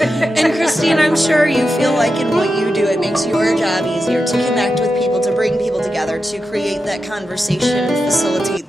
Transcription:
Already playing: D#4 A4
0.02 B2 A3
0.49 D#4
0.77 E2 E3 G#3 D4 E4
1.24 G#3
1.53 E2 B3
1.80 D4
2.00 G#3
2.06 E4
2.29 E2 G4
2.76 D4
3.04 E2 G#3 E4
3.33 E4
3.51 D4
3.58 E4
3.81 E2 E4
4.07 B3
4.28 G#3
4.33 B3
4.57 E2
5.32 E2
5.79 G#3
6.07 E2
6.55 D4
6.84 E2
7.31 G#3
7.60 E2 B3
7.89 D4
8.07 G#3
8.13 E4
8.37 E2 G4

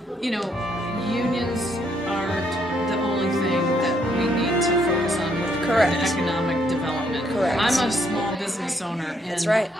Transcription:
0.52 A#1 F3 F4 D5
0.75 F4
0.97 C4 F4 A#4 C5
1.19 F4
1.40 F2 A#3 G4 A#4
1.63 F4
1.83 D4 F4 A#4 D5
2.07 F4
2.27 F2 D#4 A4 D#5
2.51 F4
2.71 C4 A4 C5
2.94 F4
3.15 G2 G4
3.38 D4
3.59 F4 G4
3.81 D4
4.02 C2 A#3 D#4 A#4
4.24 D#4
4.44 F4 G4 F5
4.67 D#4
4.87 G2 D#4 G4 D#5
5.10 D#4
5.32 D4 G4 A#4 D5
5.54 D#4
5.75 F2 D4 A4 D5
5.98 C4
6.19 C4 A4 C5
6.41 C4
6.64 C3
6.75 D4 D5
6.84 C4 D#4 D#5
6.96 D4 D5
7.07 A#3 A4 A#4
7.18 C4 C5
7.28 A#3 C4 A#4
7.40 A3 A4
7.50 A#1 G3 G4
7.74 D4
7.94 D4 F4 G4 D5
8.18 D4

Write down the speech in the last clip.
you know, unions aren't the only thing that we need to focus on with regard Correct. to economic development. Correct. I'm a small business owner in, That's right.